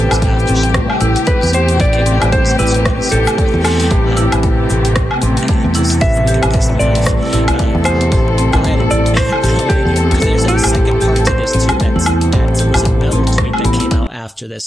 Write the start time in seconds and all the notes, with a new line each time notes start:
Already playing: C3 A3 C4 E4 G4 A4 B4 C5
0.09 A1 C4 E4 G4 B4, closed hi-hat, low woodblock, shaker
0.22 kick, closed hi-hat, shaker
0.49 A1 C4, shaker
0.63 G3, closed hi-hat, shaker
0.74 A3, kick, cross-stick, closed hi-hat, shaker
0.90 low woodblock
1.01 A1 E4, closed hi-hat, shaker
1.16 closed hi-hat, shaker
1.27 B4, kick, closed hi-hat, shaker
1.43 E2
1.53 G4 C5, closed hi-hat, shaker
1.68 closed hi-hat, shaker
1.79 A1 C4 E4 G4 B4 D5, kick, closed hi-hat, shaker
2.06 C4, closed hi-hat, shaker
2.19 A1 G3 C4 E4 G4, closed hi-hat, low woodblock, shaker
2.23 B4
2.32 A3 C5, kick, closed hi-hat, shaker
2.59 A1 E4 B4, shaker
2.74 closed hi-hat, shaker
2.86 kick, cross-stick, closed hi-hat, shaker
3.11 A1 G4 A4, closed hi-hat, shaker
3.27 closed hi-hat, low woodblock, shaker
3.38 kick, closed hi-hat, shaker
3.54 E2
3.64 C4 A4, closed hi-hat, low woodblock, shaker
3.80 G3, closed hi-hat, shaker
3.90 A1 A3 C4 E4 G4 B4, kick, closed hi-hat, shaker
4.17 E4, closed hi-hat, shaker
4.31 A1 C4 E4 G4, closed hi-hat, low woodblock, shaker
4.35 B4
4.43 kick, closed hi-hat, shaker
4.70 A1 G4, shaker
4.85 closed hi-hat, shaker
4.96 kick, cross-stick, closed hi-hat, shaker
5.11 low woodblock
5.22 A1 C4, closed hi-hat, shaker
5.37 G3, closed hi-hat, shaker
5.48 A3, kick, closed hi-hat, shaker
5.64 E2
5.75 E4, closed hi-hat, shaker
5.90 closed hi-hat, shaker
6.00 A1 C4 E4 G4 A4 B4 E5, kick, closed hi-hat, shaker
6.17 djembe slap
6.27 G4, closed hi-hat, djembe tone, shaker
6.41 A1 C4 E4 G4 B4, closed hi-hat, low woodblock, shaker
6.54 kick, closed hi-hat, shaker
6.69 djembe slap, djembe tone
6.79 A1 C4 D5, shaker
6.95 G3, closed hi-hat, shaker
7.06 A3, kick, cross-stick, closed hi-hat, shaker
7.22 E4, djembe slap
7.33 A1 E4, closed hi-hat, shaker
7.48 closed hi-hat, djembe slap, djembe tone, djembe bass, low woodblock, shaker
7.59 kick, closed hi-hat, shaker
7.75 E2, djembe tone
7.85 G4 C5, closed hi-hat, djembe tone, low woodblock, shaker
8.01 closed hi-hat, shaker
8.11 A1 C4 E4 G4 C5, kick, closed hi-hat, shaker
8.28 djembe slap
8.38 C4, closed hi-hat, shaker
8.52 A1 G3 C4 E4 G4, closed hi-hat, djembe bass, low woodblock, shaker
8.56 C5
8.64 A3, kick, closed hi-hat, shaker
8.80 E4, djembe slap, djembe tone
8.91 A1 E4 D5, shaker
9.06 closed hi-hat, djembe slap, shaker
9.16 C5, kick, cross-stick, closed hi-hat, shaker
9.32 low woodblock
9.43 A1 G4, closed hi-hat, djembe tone, shaker
9.59 closed hi-hat, shaker
9.69 G4, kick, closed hi-hat, shaker
9.85 E2
9.96 C4, closed hi-hat, shaker
10.11 G3, closed hi-hat, djembe bass, shaker
10.21 A1 A3 C4 E4 G4 A4 B4, kick, closed hi-hat, shaker
10.38 E4, djembe slap
10.48 E4 G4, closed hi-hat, djembe tone, shaker
10.62 A1 C4 E4 G4 C5, closed hi-hat, low woodblock, shaker
10.75 kick, closed hi-hat, shaker
10.91 djembe slap, djembe tone
11.01 A1 G4, shaker
11.16 closed hi-hat, shaker
11.27 C5, kick, cross-stick, closed hi-hat, shaker
11.44 djembe slap
11.53 A1 C4, closed hi-hat, shaker
11.69 G3, closed hi-hat, djembe slap, djembe tone, djembe bass, low woodblock, shaker
11.80 A3, kick, closed hi-hat, shaker
11.96 E2 E4, djembe tone
12.06 E4, closed hi-hat, djembe tone, low woodblock, shaker
12.21 closed hi-hat, shaker
12.33 A1 C4 E4 G4 C5, kick, closed hi-hat, shaker
12.48 djembe slap
12.59 G4, closed hi-hat, djembe tone, shaker
12.74 A1 E4 G4 C5, closed hi-hat, djembe bass, low woodblock, shaker
12.85 kick, closed hi-hat, shaker
13.01 djembe slap, djembe tone
13.12 A1 C4, shaker
13.27 G3, closed hi-hat, djembe slap, shaker
13.38 A3, kick, cross-stick, closed hi-hat, shaker
13.53 E4, low woodblock
13.65 A1 B3, closed hi-hat, djembe tone, shaker
13.80 E4, closed hi-hat, djembe tone, shaker
13.91 E4, kick, closed hi-hat, shaker